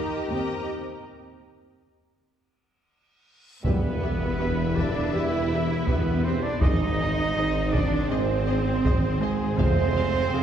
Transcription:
Already playing: D#4 G4 A#4 D#5 A#5
0.29 D#2 C4 G4 A#4 D#5 A#5
0.67 reverse cymbal
3.63 E1 E2 E3 G3 B3 E4 G4 B4 E5, taiko, sub drop
4.00 G4 B4 E5
4.38 E1 E2 G4 B4 E5
4.75 D4 G4 B4 D5 E5, taiko
5.12 E1 E2 E3 G3 B3 E4 G4 B4 E5
5.17 E5
5.50 G4 B4 E5
5.87 E1 E2 B3 G4 B4 E5, taiko
6.24 C4 G4 B4 C5 E5
6.43 D4 D5
6.60 G#1 D#3 G#3 C4 D#4 G#4 C5 D#5, taiko
6.64 D#5
6.98 G#4 C5 D#5
7.36 G#1 G#4 C5 D#5
7.72 D4 G#4 C5 D5 D#5, taiko
8.09 G#1 D#3 G#3 C4 G#4 C5 D#5
8.46 G#4 C5 D#5
8.84 G#1 G#4 C5 D#5, taiko
9.21 G#3 G#4 C5 D#5
9.58 F1 F3 G#3 C4 G#4 C5 F5 G#5, taiko
9.94 G#4 C5 F5
10.32 F1 G#4 C5 F5

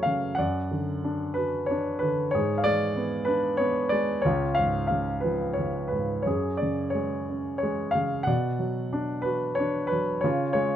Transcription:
Already playing: F#2 C#3 F#3 A3 A4 C#5 D5
0.03 C#3 F5
0.35 F#2 D5 F#5
0.71 D3
1.04 D4
1.34 F#4 B4
1.66 C#5
1.71 D4
1.99 D3 B4
2.31 G#2 G#4 C#5
2.58 F5
2.64 G#3 D5
2.96 B3
3.25 D4 B4
3.57 B3 C#5
3.89 G#3 D5
4.22 C#2 C#5
4.26 F4
4.55 F5
4.59 G#2
4.87 C#3 F5
5.20 F3 B4
5.53 C#5
5.58 C#3
5.88 B4
5.92 G#2
6.22 F#2 C#5
6.27 G#4
6.57 D5
6.62 C#3
6.90 C#5
6.95 G#3
7.29 C#4
7.58 C#5
7.63 G#3
7.91 F5
7.95 C#3
8.23 B2 F#5
8.27 D5
8.59 F#3
8.93 D4
9.22 F#4 B4
9.55 C#5
9.59 D4
9.87 B4
9.92 F#3
10.21 C#3 F4 C#5
10.53 G#3 C#5

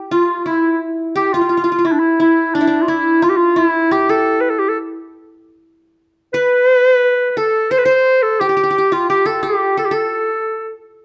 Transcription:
Already playing: G4
0.11 F4
0.39 F4
0.46 E4
1.16 G4
1.33 F4
1.41 F4
1.49 F4
1.57 F4
1.64 F4
1.72 F4
1.79 F4
1.85 E4
1.92 D4
2.00 E4
2.20 E4
2.55 D4
2.61 E4
2.67 D4
2.82 F4
2.88 E4
3.22 F4
3.30 G4
3.37 F4
3.56 E4
3.91 G4
4.09 A4
4.41 B4
4.50 A4
4.59 G4
4.69 A4
6.34 B4
7.30 B4
7.37 A4
7.71 C5
7.78 B4
7.85 C5
8.23 A4
8.40 G4
8.49 G4
8.57 G4
8.64 G4
8.71 G4
8.78 G4
8.92 F4
9.10 G4
9.26 A4
9.43 G4
9.77 A4
9.85 G4
9.91 A4

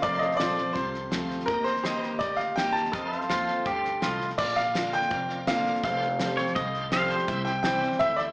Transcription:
0.02 F1 F2 F4 A4 A#4 C5 D5 F5, kick, snare
0.19 D#5, snare
0.24 A4
0.29 C5, snare
0.37 A#1 F3 A3 F4 A4 C5 D5, snare, hi-hat pedal
0.41 C4 F4
0.58 C4 F4, snare
0.73 C2 C3 F4 A4 C5, kick, snare
0.94 snare
1.10 D2 F3 A3 C4 F4 A4 C5, snare, hi-hat pedal
1.30 snare
1.40 snare
1.46 D#2 D#3 G4 A#4 D#5, kick, snare
1.64 C5, snare
1.76 snare
1.84 D#3 A#3 D#4 G4 A#4 C5 D#5, snare, hi-hat pedal
2.03 snare
2.09 A#4
2.19 D2 A#2 G4 A#4 D5 D#5, kick, snare
2.37 F5, snare
2.56 D#2 D#3 A#3 D#4 G4 A#4 F5 G5, snare, hi-hat pedal
2.73 A5, snare
2.85 snare
2.92 F2 A4 A#4 C5 D#5 F5, kick, snare
3.12 snare
3.18 C5 F5, snare
3.28 D#2 F3 A3 C4 F4 A4 C5 F5, snare, hi-hat pedal
3.48 snare
3.65 D2 G2 G4 A4 C5 F5, kick, snare
3.85 snare
4.01 C2 A2 F4 A4 C5 D#5, snare, hi-hat pedal
4.21 snare
4.30 snare
4.37 A#1 A#2 F4 A#4 D5 F5, kick, snare, crash
4.56 F5, snare
4.73 D3 A#3 D4 F4 A#4 D5 F5, snare, hi-hat pedal
4.93 G5, snare
5.02 snare
5.10 F1 F2 F4 A#4 D5 F5, kick, snare
5.28 F4 A#4 D5 F5, snare
5.47 D3 A#3 D4 F4 A#4 D5 F5, snare, hi-hat pedal
5.66 snare
5.75 snare
5.83 F1 F2 G4 A4 C5 F5, kick, snare
6.02 snare
6.19 F3 G3 C4 G4 A4 C5 F5, snare, hi-hat pedal
6.37 C4 G4 C#5, snare
6.47 snare
6.55 C2 A2 G4 A4 C5 D#5 F5, kick, snare
6.74 G4 A4 C5 F5, snare
6.92 F3 G3 C4 G4 A4 C5 F5, snare, hi-hat pedal
7.10 C5, snare
7.19 snare
7.28 C2 C3 E4 G4 C5 E5, kick, snare
7.45 G5, snare
7.63 E3 G3 C4 E4 G4 C5 E5 G5, snare, hi-hat pedal
7.83 snare
7.92 snare
7.99 D2 A2 E4 G4 C5 E5, kick, snare
8.16 E4 G4 C5 D5 E5, snare

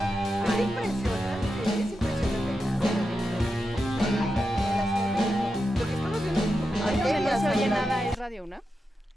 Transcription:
Already playing: G2 G3 D4 G4 G5
0.25 open hi-hat
0.46 A#2 A#3 F4 A#4, snare, open hi-hat
0.83 C2 C3 G3, open hi-hat
1.04 F#2 F#3 C#4 F#4, kick, open hi-hat
1.42 C2 C3 G3 C4, kick, open hi-hat
1.64 muted fingered electric bass stroke, muted distorted electric guitar stroke, snare, open hi-hat
2.01 D#2 D#3 A#3 D#4, kick, open hi-hat
2.22 C2 C3 G3 C4, kick, open hi-hat
2.60 C2 C3 G3, open hi-hat
2.80 A#1 A#2 F3 A#3, snare, open hi-hat
3.19 open hi-hat
3.39 A#2 A#3 F4 A#4, kick, open hi-hat
3.75 C3 C4 G4 C5, kick, open hi-hat
3.98 C2 C3 G3 A#4 G5, snare, open hi-hat
4.20 G5 A#5
4.35 A#2 A#3 F4 A#4, kick, open hi-hat
4.39 G5
4.57 G2 G3 D4 G4, kick, open hi-hat
4.95 open hi-hat
5.16 A#2 A#3 F4 A#4, snare, open hi-hat
5.54 C2 C3 G3, open hi-hat
5.76 D#2 D#3 A#3 D#4, kick, open hi-hat
6.13 open hi-hat
6.34 snare, open hi-hat
6.71 G2 G3 D4 G4, snare
6.85 snare
6.94 C2 C3 G3 C4 G5, kick, open hi-hat
7.31 C2 C3 G3, open hi-hat
7.53 A#1 A#2 F3 A#3, snare, open hi-hat
7.73 snare
7.90 open hi-hat

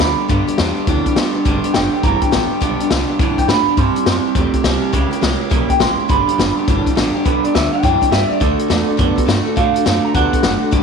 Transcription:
Already playing: B5
0.00 D2 G2 D3 G3 B3 D4 G4
0.18 G3 B3 D4 G4
0.28 G2 D3 G3 B3 D4 G4, kick, closed hi-hat
0.47 G3 B3 D4 G4, muted upright bass stroke, closed hi-hat
0.58 E2 G2 D3 G3 B3 D4 G4, snare, closed hi-hat
0.77 G3 B3 D4 G4, muted upright bass stroke
0.87 D2 G2 D3 E3 G3 B3 D4 G4, kick, closed hi-hat
1.06 G3 B3 D4 G4, muted upright bass stroke, kick, closed hi-hat
1.16 B1 G2 D3 G3 B3 D4 G4, snare, closed hi-hat
1.34 G3 B3 D4 G4, muted upright bass stroke
1.45 G1 G2 D3 G3 B3 D4 G4, kick, closed hi-hat
1.64 G3 B3 D4 G4, muted upright bass stroke, closed hi-hat
1.74 F#1 G2 D3 G3 B3 D4 G4 G5, snare, closed hi-hat
1.93 G3 B3 D4 G4 G5, muted upright bass stroke
2.03 G1 G2 D3 E3 G3 B3 D4 G4 A#5, kick, closed hi-hat
2.21 G3 B3 D4 G4 G5, muted upright bass stroke, kick, closed hi-hat
2.31 A1 G2 D3 G3 B3 D4 G4, snare, closed hi-hat
2.50 G3 B3 D4 G4, muted upright bass stroke
2.60 B1 G2 D3 G3 B3 D4 G4, kick, closed hi-hat
2.80 G3 B3 D4 G4, closed hi-hat
2.90 C2 G2 D3 G3 B3 G4, snare, closed hi-hat
3.09 G3 B3 D4 G4
3.19 D2 G2 D3 E3 G3 B3 D4 G4, kick, closed hi-hat
3.38 G3 B3 D4 G4 G5, kick, closed hi-hat
3.48 G2 A2 D3 G3 B3 D4 G4 B5, snare, closed hi-hat
3.67 G3 B3 D4 G4, muted upright bass stroke
3.77 G2 C3 G3 C4 E4 G4 C6, kick, closed hi-hat
3.95 C4 E4 G4, closed hi-hat
4.06 F#2 C3 G3 C4 E4 G4, snare, closed hi-hat
4.25 C4 E4 G4
4.35 E2 C3 G3 A3 C4 E4 G4, kick, closed hi-hat
4.54 C4 E4 G4, kick, closed hi-hat
4.64 C2 C3 G3 C4 E4 G4, snare, closed hi-hat
4.81 C4 E4 G4
4.93 C#2 C#3 G3 G#3 A#3 E4 G4, kick, closed hi-hat
5.11 A#3 E4 G4, closed hi-hat
5.21 C2 C#3 G3 G#3 A#3 E4 G4, snare, closed hi-hat
5.39 A#3 E4 G4
5.50 A#1 C#3 G3 A#3 E4 G4, kick, closed hi-hat
5.69 A#3 E4 G4 G5, kick, closed hi-hat
5.79 A1 C#3 G3 G#3 A#3 E4 G4 C6, snare, closed hi-hat
5.98 A#3 E4 G4, muted upright bass stroke
6.08 G1 G2 D3 G3 B3 D4 G4 B5, kick, closed hi-hat
6.27 G3 B3 D4 G4, muted upright bass stroke, closed hi-hat
6.38 F#1 G2 D3 G3 B3 G4, snare, closed hi-hat
6.58 G3 B3 D4 G4
6.68 G1 G2 D3 E3 G3 B3 D4 G4, kick, closed hi-hat
6.86 G3 B3 D4 G4, kick, closed hi-hat
6.95 A1 G2 D3 G3 B3 D4 G4, snare, closed hi-hat
7.15 G3 B3 D4 G4, muted upright bass stroke
7.25 B1 G2 D3 G3 B3 D4 G4 B4, kick, closed hi-hat
7.44 G3 B3 D4 G4 D5, closed hi-hat
7.54 D2 G2 D3 G3 B3 D4 G4 E5, snare, closed hi-hat
7.72 G3 B3 D4 G4 G5
7.83 F#2 G2 D3 E3 G3 B3 D4 G4, kick, closed hi-hat
8.01 G3 B3 D4 G4, kick, closed hi-hat
8.11 G2 D3 G3 B3 D4 G4 E5, snare, closed hi-hat
8.29 B3 D4 G4 D5, muted upright bass stroke
8.33 G3
8.39 D2 D3 A3 D4 F#4 A4 D5, kick, closed hi-hat
8.58 D4 F#4 A4, closed hi-hat
8.68 E2 D3 A3 D4 F#4 A4, snare, closed hi-hat
8.87 D4 F#4 A4
8.97 F#2 D3 A3 B3 D4 F#4 A4, kick, closed hi-hat
9.16 D4 F#4 A4, muted upright bass stroke, kick, closed hi-hat
9.25 G2 D3 A3 D4 F#4 A4, snare, closed hi-hat
9.45 D4 F#4 A4, muted upright bass stroke
9.56 A2 D3 A3 D4 F#4 A4 F5, kick, closed hi-hat
9.74 D4 F#4 A4, muted upright bass stroke, closed hi-hat
9.85 F#2 D3 A3 D4 F#4 A4 F5, snare, closed hi-hat
10.03 D4 F#4 A4 A#5, muted upright bass stroke
10.14 D2 D3 A3 B3 D4 F#4 A4 F#5, kick, closed hi-hat
10.33 D4 F#4 A4, kick, closed hi-hat
10.43 F#1 D3 A3 D4 F#4 A4, snare, closed hi-hat
10.61 D4 F#4 A4, muted upright bass stroke
10.71 G1 G2 D3 G3 D4 G4 B4, kick, closed hi-hat

